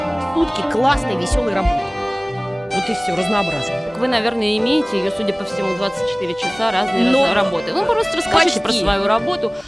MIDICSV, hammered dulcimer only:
0, 0, Header, 1, 2, 480
1, 0, Start_track
1, 0, Key_signature, 1, "minor"
1, 0, Tempo, 460829
1, 926, Time_signature, 4, 2, 24, 8
1, 10007, End_track
2, 0, Start_track
2, 0, Title_t, "Hammered dulcimer"
2, 0, Program_c, 0, 15
2, 82, Note_on_c, 0, 60, 81
2, 83, Note_on_c, 0, 53, 84
2, 89, Note_on_c, 0, 56, 71
2, 324, Note_off_c, 0, 60, 0
2, 548, Note_off_c, 0, 53, 0
2, 549, Note_off_c, 0, 56, 0
2, 557, Note_on_c, 0, 53, 70
2, 562, Note_on_c, 0, 56, 62
2, 567, Note_on_c, 0, 60, 78
2, 745, Note_off_c, 0, 60, 0
2, 905, Note_off_c, 0, 53, 0
2, 918, Note_on_c, 0, 53, 60
2, 922, Note_on_c, 0, 58, 56
2, 922, Note_on_c, 0, 62, 75
2, 979, Note_off_c, 0, 56, 0
2, 1105, Note_off_c, 0, 58, 0
2, 1105, Note_off_c, 0, 62, 0
2, 1265, Note_off_c, 0, 53, 0
2, 1270, Note_on_c, 0, 62, 70
2, 1275, Note_on_c, 0, 58, 58
2, 1277, Note_on_c, 0, 53, 68
2, 1520, Note_off_c, 0, 62, 0
2, 1522, Note_off_c, 0, 58, 0
2, 1741, Note_off_c, 0, 53, 0
2, 1753, Note_on_c, 0, 53, 72
2, 1757, Note_on_c, 0, 58, 61
2, 1761, Note_on_c, 0, 62, 76
2, 1873, Note_off_c, 0, 62, 0
2, 1878, Note_on_c, 0, 59, 68
2, 1881, Note_on_c, 0, 55, 74
2, 1883, Note_off_c, 0, 58, 0
2, 1885, Note_on_c, 0, 62, 88
2, 1942, Note_off_c, 0, 53, 0
2, 1980, Note_off_c, 0, 59, 0
2, 1984, Note_off_c, 0, 55, 0
2, 1984, Note_off_c, 0, 62, 0
2, 1996, Note_on_c, 0, 55, 74
2, 2001, Note_on_c, 0, 62, 72
2, 2002, Note_on_c, 0, 59, 68
2, 2246, Note_off_c, 0, 62, 0
2, 2247, Note_off_c, 0, 59, 0
2, 2460, Note_off_c, 0, 55, 0
2, 2472, Note_on_c, 0, 55, 73
2, 2474, Note_on_c, 0, 59, 67
2, 2477, Note_on_c, 0, 62, 87
2, 2663, Note_off_c, 0, 59, 0
2, 2665, Note_off_c, 0, 62, 0
2, 2832, Note_off_c, 0, 55, 0
2, 2843, Note_on_c, 0, 55, 57
2, 2846, Note_on_c, 0, 64, 70
2, 2848, Note_on_c, 0, 59, 62
2, 3029, Note_off_c, 0, 64, 0
2, 3031, Note_off_c, 0, 59, 0
2, 3193, Note_off_c, 0, 55, 0
2, 3205, Note_on_c, 0, 55, 60
2, 3209, Note_on_c, 0, 59, 51
2, 3212, Note_on_c, 0, 64, 72
2, 3451, Note_off_c, 0, 59, 0
2, 3453, Note_off_c, 0, 64, 0
2, 3667, Note_off_c, 0, 55, 0
2, 3679, Note_on_c, 0, 55, 70
2, 3681, Note_on_c, 0, 59, 68
2, 3687, Note_on_c, 0, 64, 82
2, 4168, Note_off_c, 0, 59, 0
2, 4171, Note_off_c, 0, 64, 0
2, 4754, Note_off_c, 0, 55, 0
2, 4763, Note_on_c, 0, 59, 62
2, 4767, Note_on_c, 0, 55, 66
2, 4769, Note_on_c, 0, 62, 74
2, 4889, Note_off_c, 0, 59, 0
2, 4892, Note_off_c, 0, 62, 0
2, 4992, Note_off_c, 0, 55, 0
2, 5001, Note_on_c, 0, 59, 54
2, 5004, Note_on_c, 0, 55, 69
2, 5005, Note_on_c, 0, 64, 81
2, 5248, Note_off_c, 0, 59, 0
2, 5250, Note_off_c, 0, 64, 0
2, 5469, Note_off_c, 0, 55, 0
2, 5482, Note_on_c, 0, 55, 53
2, 5487, Note_on_c, 0, 59, 61
2, 5488, Note_on_c, 0, 64, 68
2, 5971, Note_off_c, 0, 59, 0
2, 5971, Note_off_c, 0, 64, 0
2, 6686, Note_on_c, 0, 57, 71
2, 6690, Note_on_c, 0, 62, 61
2, 6697, Note_on_c, 0, 66, 73
2, 6747, Note_off_c, 0, 55, 0
2, 6872, Note_off_c, 0, 57, 0
2, 6872, Note_off_c, 0, 62, 0
2, 6873, Note_off_c, 0, 66, 0
2, 7043, Note_on_c, 0, 57, 58
2, 7050, Note_on_c, 0, 62, 57
2, 7053, Note_on_c, 0, 66, 68
2, 7288, Note_off_c, 0, 57, 0
2, 7292, Note_off_c, 0, 62, 0
2, 7292, Note_off_c, 0, 66, 0
2, 7525, Note_on_c, 0, 57, 72
2, 7529, Note_on_c, 0, 66, 82
2, 7530, Note_on_c, 0, 62, 73
2, 8008, Note_off_c, 0, 57, 0
2, 8009, Note_off_c, 0, 66, 0
2, 8010, Note_off_c, 0, 62, 0
2, 8598, Note_on_c, 0, 57, 61
2, 8601, Note_on_c, 0, 62, 52
2, 8602, Note_on_c, 0, 66, 76
2, 8723, Note_off_c, 0, 57, 0
2, 8725, Note_off_c, 0, 62, 0
2, 8725, Note_off_c, 0, 66, 0
2, 8839, Note_on_c, 0, 57, 67
2, 8840, Note_on_c, 0, 66, 65
2, 8842, Note_on_c, 0, 62, 53
2, 9082, Note_off_c, 0, 66, 0
2, 9083, Note_off_c, 0, 57, 0
2, 9084, Note_off_c, 0, 62, 0
2, 9327, Note_on_c, 0, 57, 54
2, 9329, Note_on_c, 0, 62, 46
2, 9333, Note_on_c, 0, 66, 68
2, 9805, Note_off_c, 0, 62, 0
2, 9806, Note_off_c, 0, 57, 0
2, 9806, Note_off_c, 0, 66, 0
2, 10007, End_track
0, 0, End_of_file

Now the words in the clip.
в сутки классной, веселой работы. Вот и все, разнообразной. Так вы, наверное, имеете ее, судя по всему, 24 часа разные Но, раз- работы. Ну, просто расскажите про почти. свою работу.